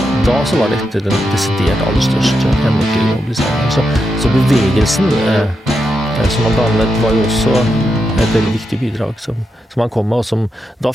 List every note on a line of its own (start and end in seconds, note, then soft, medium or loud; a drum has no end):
0.00 0.20 C2 loud
0.00 0.23 C3 medium
0.00 0.24 G3 loud
0.00 0.25 C4 loud
0.24 0.51 D2 loud
0.24 0.52 D3 medium
0.24 0.51 A3 medium
0.24 0.53 D4 loud
0.24 kick loud
0.52 0.80 A2 loud
0.52 0.80 A3 loud
0.52 0.81 E4 loud
0.52 0.81 A4 loud
0.52 crash medium
0.81 muted distorted electric guitar stroke medium
0.81 muted picked electric bass stroke soft
1.10 1.64 G2 loud
1.10 1.66 G3 medium
1.10 1.67 D4 loud
1.10 1.67 G4 loud
1.10 snare loud
1.10 crash medium
1.67 1.94 A1 loud
1.67 1.95 A2 medium
1.67 1.95 E3 medium
1.67 1.96 A3 loud
1.67 kick loud
1.67 crash medium
1.95 2.49 C2 medium
1.95 2.52 C3 medium
1.95 2.53 G3 loud
1.95 2.53 C4 loud
1.95 kick medium
2.23 snare loud
2.23 crash medium
2.53 2.80 D2 loud
2.53 2.81 D3 medium
2.53 2.80 A3 loud
2.53 2.81 D4 medium
2.53 kick loud
2.81 3.08 A2 loud
2.81 3.09 A3 loud
2.81 3.10 E4 loud
2.81 3.10 A4 loud
2.81 crash medium
3.10 muted distorted electric guitar stroke medium
3.10 muted picked electric bass stroke soft
3.38 3.93 D2 loud
3.38 3.95 D3 medium
3.38 3.96 A3 loud
3.38 3.96 D4 medium
3.38 snare loud
3.38 crash medium
3.95 4.23 A1 loud
3.95 4.23 A2 medium
3.95 4.24 E3 medium
3.95 4.25 A3 loud
3.95 kick loud
3.95 crash medium
4.24 4.78 C2 loud
4.24 4.81 C3 medium
4.24 4.81 G3 loud
4.24 4.81 C4 loud
4.24 kick medium
4.53 snare loud
4.53 crash medium
4.81 5.08 D2 medium
4.81 5.09 D3 medium
4.81 5.07 A3 loud
4.81 5.09 D4 loud
4.81 kick loud
5.09 5.38 A2 medium
5.09 5.37 A3 loud
5.09 5.38 E4 loud
5.09 5.38 A4 loud
5.09 crash medium
5.38 muted distorted electric guitar stroke medium
5.38 muted picked electric bass stroke soft
5.66 6.22 D2 loud
5.66 6.23 D3 medium
5.66 6.24 A3 medium
5.66 6.24 D4 loud
5.66 snare loud
5.66 crash medium
6.23 8.08 A1 loud
6.23 8.17 A2 medium
6.23 8.19 E3 medium
6.23 8.21 A3 loud
6.23 kick loud
6.23 crash medium
6.53 kick medium
6.53 crash soft
6.67 crash soft
6.81 kick medium
6.81 crash medium
6.95 crash medium
7.09 kick medium
7.09 crash medium
7.24 crash soft
7.38 kick medium
7.38 crash medium
7.54 snare medium
7.66 high tom loud
7.80 mid tom loud
7.95 mid tom loud
8.09 floor tom loud
8.17 8.42 A1 loud
8.17 8.44 A2 medium
8.17 8.45 E3 loud
8.17 kick loud
8.17 snare loud
8.17 crash loud
8.21 8.46 A3 loud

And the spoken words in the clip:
da så var dette den desidert aller største fremmedkrigmobiliseringen. Så, så bevegelsen som han dannet, var jo også et veldig viktig bidrag som, som, han kom med, og som da